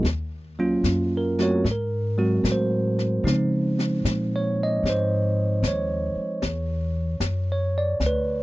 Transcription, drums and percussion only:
0.05 brush sweep, snare
0.84 snare, hi-hat pedal
1.39 snare
1.65 brush sweep, snare
2.45 snare, hi-hat pedal
2.99 snare
3.27 brush sweep, snare
3.79 snare
4.05 snare, hi-hat pedal
4.85 brush sweep, snare
5.63 snare, hi-hat pedal
6.42 brush sweep, snare
7.21 snare, hi-hat pedal
8.00 brush sweep, snare

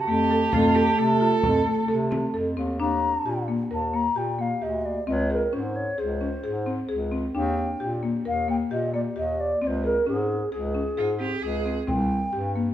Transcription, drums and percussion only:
0.53 frame drum
1.21 frame drum
1.43 frame drum
1.89 frame drum
2.12 frame drum
2.35 frame drum
2.57 frame drum
11.88 frame drum
12.57 frame drum

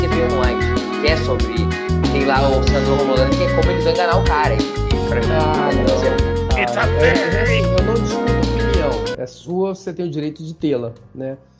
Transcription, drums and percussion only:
0.12 closed hi-hat
0.30 closed hi-hat
0.44 kick, closed hi-hat
0.61 closed hi-hat
0.77 snare
0.93 closed hi-hat
1.07 kick, open hi-hat
1.25 closed hi-hat
1.40 kick, closed hi-hat
1.57 closed hi-hat
1.71 snare, closed hi-hat
1.89 closed hi-hat
2.04 snare
2.21 closed hi-hat
2.35 open hi-hat
2.53 closed hi-hat
2.67 kick, crash
2.85 closed hi-hat
2.99 closed hi-hat
3.16 closed hi-hat
3.32 snare
3.49 closed hi-hat
3.62 kick, closed hi-hat
3.80 snare, closed hi-hat
3.95 closed hi-hat
4.12 closed hi-hat
4.26 kick, closed hi-hat
4.44 closed hi-hat
4.59 snare
4.76 closed hi-hat
4.90 kick, open hi-hat
5.08 closed hi-hat
5.23 closed hi-hat
5.40 closed hi-hat
5.54 closed hi-hat
5.72 closed hi-hat
5.87 snare
6.04 closed hi-hat
6.18 kick, closed hi-hat
6.36 closed hi-hat
6.51 kick, closed hi-hat
6.68 closed hi-hat
6.82 closed hi-hat
7.00 closed hi-hat
7.15 snare
7.32 closed hi-hat
7.46 open hi-hat
7.64 closed hi-hat
7.78 kick, closed hi-hat
7.96 closed hi-hat
8.10 closed hi-hat
8.28 closed hi-hat
8.43 snare
8.60 closed hi-hat
8.74 kick, closed hi-hat
8.91 snare, closed hi-hat
9.06 closed hi-hat

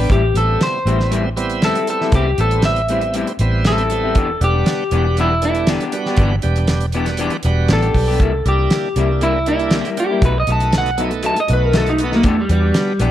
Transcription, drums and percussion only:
0.10 kick, closed hi-hat
0.35 closed hi-hat
0.61 snare, closed hi-hat
0.87 closed hi-hat
1.00 snare
1.12 closed hi-hat
1.37 closed hi-hat
1.50 closed hi-hat
1.62 snare, closed hi-hat
1.75 closed hi-hat
1.87 closed hi-hat
2.01 snare
2.12 kick, closed hi-hat
2.38 closed hi-hat
2.51 closed hi-hat
2.62 snare, closed hi-hat
2.76 closed hi-hat
2.88 closed hi-hat
3.01 closed hi-hat
3.14 closed hi-hat
3.27 closed hi-hat
3.39 closed hi-hat
3.65 snare, closed hi-hat
3.78 closed hi-hat
3.90 closed hi-hat
4.15 kick, closed hi-hat
4.41 closed hi-hat
4.66 snare, closed hi-hat
4.91 closed hi-hat
5.17 closed hi-hat
5.42 closed hi-hat
5.55 closed hi-hat
5.67 snare, closed hi-hat
5.80 closed hi-hat
5.92 closed hi-hat
6.06 snare
6.17 kick, closed hi-hat
6.42 closed hi-hat
6.56 closed hi-hat
6.67 snare, closed hi-hat
6.81 closed hi-hat
6.92 closed hi-hat
7.06 snare, closed hi-hat
7.17 closed hi-hat
7.30 closed hi-hat
7.43 closed hi-hat
7.68 snare, closed hi-hat
7.82 closed hi-hat
7.94 kick, open hi-hat
8.20 kick, closed hi-hat
8.46 closed hi-hat
8.70 snare, closed hi-hat
8.96 closed hi-hat
9.21 closed hi-hat
9.46 closed hi-hat
9.59 closed hi-hat
9.71 snare, closed hi-hat
9.85 closed hi-hat
9.97 closed hi-hat
10.22 kick, closed hi-hat
10.47 closed hi-hat
10.60 closed hi-hat
10.73 snare, closed hi-hat
10.86 closed hi-hat
10.98 closed hi-hat
11.11 closed hi-hat
11.23 closed hi-hat
11.36 closed hi-hat
11.48 closed hi-hat
11.73 snare, closed hi-hat
11.86 closed hi-hat
11.98 closed hi-hat
12.12 snare
12.23 kick, closed hi-hat
12.49 closed hi-hat
12.74 snare, closed hi-hat
12.99 closed hi-hat

